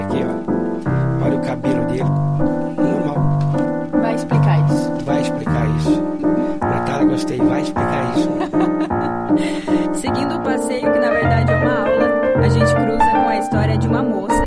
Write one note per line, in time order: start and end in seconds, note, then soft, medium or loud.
0.09 0.35 F3 soft
0.09 0.36 G3 soft
0.09 0.36 A3 soft
0.09 0.36 B3 soft
0.09 0.36 E4 soft
0.48 0.74 F3 soft
0.48 0.74 G3 soft
0.48 0.74 A3 soft
0.48 0.74 B3 soft
0.48 0.74 E4 medium
0.85 1.19 C2 medium
0.85 1.19 E3 medium
1.24 1.50 E3 soft
1.24 1.50 B3 soft
1.24 1.51 C4 soft
1.24 1.51 D4 soft
1.63 1.89 E3 medium
1.63 1.89 B3 soft
1.63 1.89 C4 soft
1.63 1.89 D4 medium
2.00 2.34 G1 medium
2.39 2.65 E3 soft
2.39 2.65 B3 soft
2.39 2.65 C4 soft
2.39 2.66 D4 soft
2.78 3.04 E3 medium
2.78 3.04 B3 soft
2.78 3.04 C4 soft
2.78 3.04 D4 medium
3.16 3.49 G1 medium
3.53 3.80 E3 soft
3.53 3.80 B3 soft
3.53 3.80 C4 soft
3.53 3.80 D4 medium
3.93 4.19 E3 medium
3.93 4.19 B3 soft
3.93 4.19 C4 soft
3.93 4.19 D4 medium
4.31 4.64 G1 medium
4.69 4.95 E3 soft
4.69 4.95 B3 soft
4.69 4.95 C4 soft
4.69 4.95 D4 soft
5.08 5.34 E3 soft
5.08 5.34 B3 soft
5.08 5.34 C4 soft
5.08 5.34 D4 medium
5.46 5.79 D#2 medium
5.85 6.11 F3 soft
5.85 6.11 G3 soft
5.85 6.11 D4 soft
5.85 6.11 D#4 medium
6.23 6.49 F3 soft
6.23 6.49 G3 soft
6.23 6.49 D4 soft
6.23 6.49 D#4 medium
6.61 6.94 A#1 medium
7.00 7.25 F3 soft
7.00 7.26 G3 soft
7.00 7.26 D4 soft
7.00 7.26 D#4 medium
7.39 7.64 F3 medium
7.39 7.64 G3 soft
7.39 7.65 D4 soft
7.39 7.65 D#4 medium
7.76 8.09 A#1 medium
8.14 8.40 F3 soft
8.14 8.40 G3 soft
8.14 8.41 D4 soft
8.14 8.41 D#4 soft
8.53 8.79 F3 medium
8.53 8.79 G3 soft
8.53 8.79 D4 soft
8.53 8.79 D#4 medium
8.90 9.24 A#1 medium
9.29 9.55 F3 medium
9.29 9.55 G3 soft
9.29 9.55 D4 soft
9.29 9.55 D#4 medium
9.67 9.94 F3 medium
9.67 9.94 G3 soft
9.67 9.94 D4 soft
9.67 9.94 D#4 medium
10.06 10.39 A#1 medium
10.44 10.70 A3 soft
10.44 10.70 A#3 soft
10.44 10.71 C4 soft
10.44 10.71 D4 soft
10.82 11.09 A3 medium
10.82 11.09 A#3 soft
10.82 11.09 C4 soft
10.82 11.09 D4 soft
10.82 11.09 D5 medium
11.11 11.22 D#5 medium
11.22 11.55 F1 medium
11.22 11.47 F5 medium
11.48 11.60 D#5 medium
11.60 11.86 A3 soft
11.60 11.86 A#3 soft
11.60 11.86 C4 soft
11.60 11.87 D4 medium
11.60 11.85 D5 medium
11.86 11.98 C5 medium
11.96 12.23 A3 soft
11.96 12.24 A#3 soft
11.96 12.24 C4 soft
11.96 12.24 D4 medium
12.00 12.23 D5 medium
12.23 12.36 C5 medium
12.35 12.69 F1 medium
12.35 12.61 A#4 medium
12.61 12.74 D5 medium
12.74 13.00 A3 soft
12.74 13.00 A#3 soft
12.74 13.01 C4 soft
12.74 13.01 D4 medium
12.74 12.99 F5 medium
13.00 13.13 A5 loud
13.12 13.39 A3 soft
13.12 13.39 A#3 soft
13.12 13.39 C4 soft
13.12 13.39 D4 medium
13.12 13.87 G5 medium
13.52 13.85 F1 medium
13.52 13.85 A2 medium
13.89 14.16 A3 soft
13.89 14.16 A#3 soft
13.89 14.16 C4 soft
13.89 14.16 D4 soft
14.28 14.44 A3 soft
14.28 14.44 A#3 soft
14.28 14.44 C4 soft
14.28 14.44 D4 medium
14.28 14.44 A#5 medium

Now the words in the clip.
aqui, ó. Olha o cabelo dele. Normal. Vai explicar isso. Vai explicar isso. Natália, gostei. Vai explicar isso. Seguindo o passeio, que na verdade é uma aula, a gente cruza com a história de uma moça